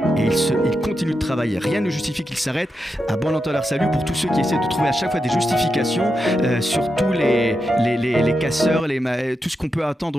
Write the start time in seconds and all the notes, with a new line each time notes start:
0.02 D#2 G3 A#3 C#4 D#5
0.27 A#4
0.54 G#3 B3 D#4 A#4
1.11 D#3
1.64 G#2 B4
2.98 A#4 C#5
3.26 B4 D#5
3.53 C#5 E5
3.79 D#2 D#5 F#5
4.28 F#3 A#3 D#4 F5 G#5
4.53 F#5 A#5
4.79 F5 G#5
5.04 D#5 F#5
5.29 A#2 F5 G#5
5.51 D#5 F#5
5.76 A#3 D#4
5.99 C#5 F5
6.24 F#3 A#3 D#4 A#4 D#5
6.72 D2 D5 F5
6.97 B4 D#5
7.21 G#3 A#3 F4 A#4 D5
7.68 D5 F5
8.14 D#2 A#4 D#5
8.60 F#3 A#3 D#4 A#4 D#5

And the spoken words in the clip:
Et il, se, il continue de travailler. Rien ne justifie qu'il s'arrête. À bon entendeur salut pour tous ceux qui essaient de trouver à chaque fois des justifications euh, sur tous les, les, les, les casseurs, les, tout ce qu'on peut attendre